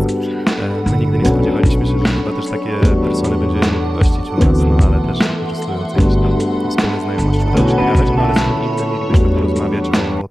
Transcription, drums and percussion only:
0.09 closed hi-hat soft
0.09 shaker soft
0.47 snare loud
0.47 closed hi-hat medium
0.87 shaker soft
1.25 closed hi-hat medium
1.63 kick medium
1.63 shaker soft
2.05 snare loud
2.05 closed hi-hat medium
2.46 shaker soft
2.83 kick loud
2.83 closed hi-hat medium
3.24 closed hi-hat soft
3.24 shaker soft
3.62 snare loud
3.62 closed hi-hat medium
4.01 kick medium
4.01 shaker soft
4.41 kick medium
4.41 closed hi-hat medium
4.79 kick medium
4.79 shaker soft
5.21 snare loud
5.21 closed hi-hat medium
5.62 shaker soft
5.98 kick loud
5.98 closed hi-hat medium
6.40 closed hi-hat soft
6.40 shaker soft
6.78 snare loud
6.78 closed hi-hat medium
7.19 shaker soft
7.57 closed hi-hat medium
7.95 kick medium
7.95 shaker soft
8.36 snare loud
8.36 closed hi-hat medium
8.78 shaker soft
9.14 kick loud
9.14 closed hi-hat medium
9.56 shaker soft
9.94 snare loud
9.94 closed hi-hat medium

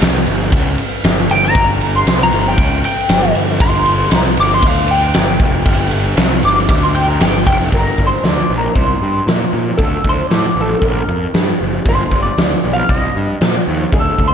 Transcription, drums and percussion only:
0.02 snare loud
0.02 ride medium
0.27 ride medium
0.52 kick loud
0.52 ride medium
0.78 ride medium
1.04 snare loud
1.04 ride loud
1.29 ride medium
1.43 snare soft
1.55 kick loud
1.55 ride medium
1.81 ride medium
2.07 snare loud
2.07 ride medium
2.33 ride medium
2.58 kick loud
2.58 ride medium
2.84 ride medium
3.09 snare loud
3.09 ride loud
3.35 ride medium
3.60 kick loud
3.60 ride loud
3.86 ride medium
4.11 snare loud
4.11 ride loud
4.37 ride medium
4.62 kick loud
4.62 ride loud
4.88 ride medium
5.14 snare loud
5.14 ride medium
5.39 kick loud
5.39 ride medium
5.66 kick loud
5.66 ride loud
5.91 ride medium
6.17 snare loud
6.17 ride medium
6.43 ride medium
6.69 kick loud
6.69 ride loud
6.95 ride medium
7.21 snare loud
7.21 ride loud
7.47 kick loud
7.47 ride medium
7.61 snare soft
7.72 kick loud
7.72 open hi-hat medium
7.98 kick medium
8.24 snare loud
8.24 open hi-hat soft
8.76 kick loud
8.76 open hi-hat soft
9.28 snare loud
9.28 open hi-hat soft
9.79 kick loud
9.79 open hi-hat soft
10.04 kick medium
10.30 snare loud
10.30 open hi-hat soft
10.82 kick loud
10.82 open hi-hat soft
11.34 snare loud
11.34 open hi-hat soft
11.86 kick loud
11.86 open hi-hat medium
12.12 kick medium
12.38 snare loud
12.38 open hi-hat medium
12.89 kick medium
12.89 open hi-hat soft
13.41 snare loud
13.41 open hi-hat medium
13.92 kick loud
13.92 open hi-hat soft
14.18 kick medium

